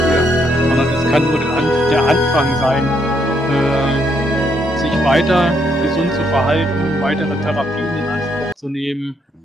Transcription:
Already playing: double bass section E1, cello section E2, bassoon E3, harp E3 G#3 B3, viola section B3 G#4, clarinet F#4, french horn section F#4, oboe E5, violin section E5 F#6, flute G#6
0.21 viola section G#3
0.48 viola section E3, bassoon G#3, french horn section E4, clarinet E4, oboe B4, violin section C#5 E6
0.77 viola section G#3
1.04 bassoon A#3, viola section B3, violin section B4
1.34 viola section G#3
1.60 viola section E3, bassoon B3, clarinet D#4, french horn section G#4, flute F#6, violin section G#6
1.88 viola section G#3
2.16 viola section B3, bassoon B3
2.44 viola section G#3
2.55 harp C#3
2.59 harp A#3
2.64 harp C#4
2.69 double bass section C#2, french horn section G#3, bassoon A#3, viola section A#3 E4, clarinet C#4, harp E4, oboe C#5, violin section C#5
2.73 cello section C#2, violin section G#5, flute E6
3.27 clarinet E4, violin section E5
3.81 bassoon G#3, viola section E4, clarinet E4, oboe C#5, flute G#6
4.35 bassoon F#3, french horn section B3, violin section B5
4.75 harp D#3
4.79 harp G3
4.83 harp C#4
4.88 bassoon G3, harp D#4, violin section D#5, flute G#6
4.92 double bass section D#2, cello section D#2, timpani D#3, french horn section A#3, viola section C#4 G4, clarinet D#4, violin section A#5
5.49 violin section C#5, flute G6
6.08 double bass section G1, cello section G2, bassoon G3, oboe A#4, violin section A#4, flute G6
6.12 clarinet C#4
6.73 french horn section G3, bassoon A#3, violin section A#4 G5
7.23 harp G#2
7.28 harp G#3
7.32 harp B3
7.37 bassoon G#3, harp D#4, violin section B4
7.41 double bass section G#1, cello section G#2, french horn section G#3, viola section B3 G#4, clarinet B3, oboe D#5, violin section G#5, flute G#6

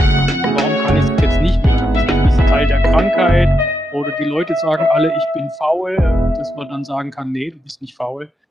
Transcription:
Already playing: grand piano A3 C#4 F#4
0.00 upright bass F#1, grand piano G#4, violin section F#5
0.28 snare, closed hi-hat
0.43 grand piano A3 C#4 F#4 G#4, cross-stick
0.58 violin section C#5, snare, closed hi-hat
0.88 upright bass F#1, grand piano A3 C#4 F#4 G#4, closed hi-hat
1.18 upright bass E1, grand piano B3 D#4 E4 G#4, violin section E5, kick, closed hi-hat
1.48 closed hi-hat
1.64 upright bass G#1, grand piano B3 D#4 E4 G#4, violin section F#5, kick
1.78 closed hi-hat
1.95 violin section E5, closed hi-hat
2.08 upright bass F#1, grand piano B3 D#4 E4 G#4, violin section F#5, snare, closed hi-hat
2.24 kick
2.38 grand piano B3 D#4 E4 G#4, violin section E5, kick, closed hi-hat
2.69 closed hi-hat
2.84 grand piano B3 D#4 E4 G#4, cross-stick
2.98 violin section E5, snare, closed hi-hat
3.14 grand piano B3 D#4 E4 G#4
3.28 upright bass F#1, closed hi-hat
3.59 violin section D#5
4.04 violin section D#5
4.34 violin section D#5
4.49 violin section E5
4.79 violin section E5
5.97 upright bass E1, grand piano B3 D#4 E4 G#4, violin section E5, kick, crash

